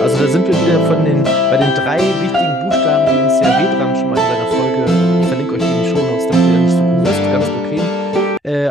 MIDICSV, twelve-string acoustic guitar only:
0, 0, Header, 1, 2, 480
1, 0, Start_track
1, 0, Tempo, 726392
1, 823, Time_signature, 4, 2, 24, 8
1, 5534, End_track
2, 0, Start_track
2, 0, Title_t, "Twelve-string acoustic guitar"
2, 0, Program_c, 0, 25
2, 0, Note_on_c, 0, 55, 61
2, 0, Note_on_c, 0, 60, 67
2, 0, Note_on_c, 0, 64, 68
2, 0, Note_on_c, 0, 69, 72
2, 90, Note_off_c, 0, 69, 0
2, 98, Note_off_c, 0, 64, 0
2, 98, Note_on_c, 0, 69, 56
2, 102, Note_off_c, 0, 60, 0
2, 103, Note_off_c, 0, 55, 0
2, 106, Note_on_c, 0, 64, 51
2, 110, Note_on_c, 0, 60, 46
2, 116, Note_on_c, 0, 55, 43
2, 339, Note_off_c, 0, 55, 0
2, 341, Note_off_c, 0, 69, 0
2, 342, Note_off_c, 0, 60, 0
2, 343, Note_on_c, 0, 45, 88
2, 345, Note_off_c, 0, 64, 0
2, 346, Note_on_c, 0, 52, 86
2, 347, Note_on_c, 0, 55, 82
2, 349, Note_on_c, 0, 60, 83
2, 352, Note_on_c, 0, 64, 90
2, 352, Note_on_c, 0, 69, 94
2, 819, Note_off_c, 0, 52, 0
2, 820, Note_off_c, 0, 55, 0
2, 822, Note_on_c, 0, 48, 66
2, 823, Note_off_c, 0, 45, 0
2, 825, Note_off_c, 0, 60, 0
2, 827, Note_off_c, 0, 69, 0
2, 828, Note_on_c, 0, 55, 70
2, 828, Note_on_c, 0, 60, 79
2, 830, Note_off_c, 0, 64, 0
2, 833, Note_on_c, 0, 64, 73
2, 833, Note_on_c, 0, 67, 77
2, 1055, Note_off_c, 0, 67, 0
2, 1062, Note_off_c, 0, 48, 0
2, 1063, Note_on_c, 0, 67, 47
2, 1064, Note_off_c, 0, 64, 0
2, 1065, Note_off_c, 0, 55, 0
2, 1065, Note_off_c, 0, 60, 0
2, 1072, Note_on_c, 0, 64, 43
2, 1077, Note_on_c, 0, 60, 39
2, 1303, Note_off_c, 0, 67, 0
2, 1305, Note_off_c, 0, 60, 0
2, 1307, Note_off_c, 0, 64, 0
2, 1307, Note_on_c, 0, 48, 80
2, 1311, Note_on_c, 0, 55, 74
2, 1313, Note_on_c, 0, 60, 79
2, 1315, Note_on_c, 0, 64, 83
2, 1317, Note_on_c, 0, 67, 84
2, 1540, Note_off_c, 0, 67, 0
2, 1545, Note_off_c, 0, 48, 0
2, 1547, Note_off_c, 0, 55, 0
2, 1547, Note_off_c, 0, 60, 0
2, 1548, Note_on_c, 0, 67, 47
2, 1549, Note_off_c, 0, 64, 0
2, 1566, Note_on_c, 0, 60, 38
2, 1785, Note_off_c, 0, 67, 0
2, 1787, Note_off_c, 0, 60, 0
2, 1788, Note_on_c, 0, 55, 65
2, 1795, Note_on_c, 0, 60, 59
2, 1798, Note_on_c, 0, 64, 62
2, 1805, Note_on_c, 0, 67, 64
2, 2017, Note_off_c, 0, 67, 0
2, 2024, Note_off_c, 0, 64, 0
2, 2025, Note_off_c, 0, 55, 0
2, 2025, Note_on_c, 0, 67, 46
2, 2029, Note_off_c, 0, 60, 0
2, 2032, Note_on_c, 0, 64, 42
2, 2040, Note_on_c, 0, 60, 40
2, 2261, Note_off_c, 0, 60, 0
2, 2263, Note_off_c, 0, 67, 0
2, 2263, Note_on_c, 0, 48, 69
2, 2264, Note_off_c, 0, 64, 0
2, 2266, Note_on_c, 0, 55, 77
2, 2269, Note_on_c, 0, 60, 73
2, 2272, Note_on_c, 0, 64, 83
2, 2275, Note_on_c, 0, 67, 77
2, 2738, Note_off_c, 0, 60, 0
2, 2739, Note_off_c, 0, 55, 0
2, 2740, Note_off_c, 0, 64, 0
2, 2742, Note_off_c, 0, 48, 0
2, 2742, Note_on_c, 0, 53, 72
2, 2746, Note_on_c, 0, 60, 75
2, 2748, Note_off_c, 0, 67, 0
2, 2748, Note_on_c, 0, 64, 75
2, 2754, Note_on_c, 0, 69, 78
2, 2973, Note_off_c, 0, 69, 0
2, 2981, Note_off_c, 0, 64, 0
2, 2981, Note_on_c, 0, 69, 54
2, 2982, Note_off_c, 0, 53, 0
2, 2984, Note_off_c, 0, 60, 0
2, 2989, Note_on_c, 0, 64, 46
2, 2993, Note_on_c, 0, 60, 39
2, 3213, Note_off_c, 0, 60, 0
2, 3217, Note_off_c, 0, 64, 0
2, 3217, Note_on_c, 0, 53, 74
2, 3219, Note_off_c, 0, 69, 0
2, 3221, Note_on_c, 0, 60, 75
2, 3225, Note_on_c, 0, 64, 76
2, 3227, Note_on_c, 0, 69, 85
2, 3448, Note_off_c, 0, 69, 0
2, 3456, Note_on_c, 0, 69, 58
2, 3459, Note_off_c, 0, 53, 0
2, 3459, Note_off_c, 0, 64, 0
2, 3461, Note_off_c, 0, 60, 0
2, 3467, Note_on_c, 0, 64, 54
2, 3474, Note_on_c, 0, 60, 45
2, 3693, Note_off_c, 0, 60, 0
2, 3695, Note_on_c, 0, 53, 60
2, 3699, Note_off_c, 0, 64, 0
2, 3699, Note_off_c, 0, 69, 0
2, 3701, Note_on_c, 0, 60, 65
2, 3707, Note_on_c, 0, 64, 68
2, 3711, Note_on_c, 0, 69, 71
2, 3927, Note_off_c, 0, 69, 0
2, 3934, Note_off_c, 0, 64, 0
2, 3935, Note_on_c, 0, 69, 52
2, 3939, Note_off_c, 0, 53, 0
2, 3941, Note_off_c, 0, 60, 0
2, 3941, Note_on_c, 0, 64, 44
2, 3951, Note_on_c, 0, 60, 39
2, 4173, Note_off_c, 0, 60, 0
2, 4174, Note_off_c, 0, 64, 0
2, 4177, Note_on_c, 0, 53, 86
2, 4178, Note_off_c, 0, 69, 0
2, 4181, Note_on_c, 0, 60, 84
2, 4182, Note_on_c, 0, 64, 90
2, 4188, Note_on_c, 0, 69, 94
2, 4656, Note_on_c, 0, 43, 80
2, 4657, Note_off_c, 0, 53, 0
2, 4658, Note_off_c, 0, 69, 0
2, 4658, Note_on_c, 0, 50, 75
2, 4659, Note_on_c, 0, 55, 78
2, 4660, Note_off_c, 0, 60, 0
2, 4660, Note_off_c, 0, 64, 0
2, 4662, Note_on_c, 0, 58, 81
2, 4662, Note_on_c, 0, 62, 78
2, 4666, Note_on_c, 0, 69, 77
2, 4884, Note_off_c, 0, 69, 0
2, 4890, Note_off_c, 0, 62, 0
2, 4892, Note_on_c, 0, 69, 47
2, 4895, Note_off_c, 0, 58, 0
2, 4898, Note_on_c, 0, 62, 49
2, 4899, Note_off_c, 0, 43, 0
2, 4900, Note_off_c, 0, 50, 0
2, 4900, Note_off_c, 0, 55, 0
2, 4903, Note_on_c, 0, 58, 48
2, 4909, Note_on_c, 0, 55, 43
2, 5125, Note_off_c, 0, 55, 0
2, 5133, Note_on_c, 0, 55, 63
2, 5134, Note_off_c, 0, 58, 0
2, 5137, Note_off_c, 0, 69, 0
2, 5140, Note_off_c, 0, 62, 0
2, 5142, Note_on_c, 0, 58, 64
2, 5147, Note_on_c, 0, 62, 68
2, 5150, Note_on_c, 0, 69, 69
2, 5366, Note_off_c, 0, 69, 0
2, 5371, Note_off_c, 0, 62, 0
2, 5374, Note_on_c, 0, 69, 44
2, 5377, Note_off_c, 0, 55, 0
2, 5378, Note_off_c, 0, 58, 0
2, 5379, Note_on_c, 0, 62, 42
2, 5386, Note_on_c, 0, 58, 37
2, 5390, Note_on_c, 0, 55, 35
2, 5534, Note_off_c, 0, 55, 0
2, 5534, Note_off_c, 0, 58, 0
2, 5534, Note_off_c, 0, 62, 0
2, 5534, Note_off_c, 0, 69, 0
2, 5534, End_track
0, 0, End_of_file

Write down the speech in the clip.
also da sind wir wieder von den, bei den drei wichtigen Buchstaben, die uns der Vedran schon mal in seiner Folge, ich verlinke euch die in die Shownotes, damit ihr da nicht suchen müsst, ganz bequem, äh,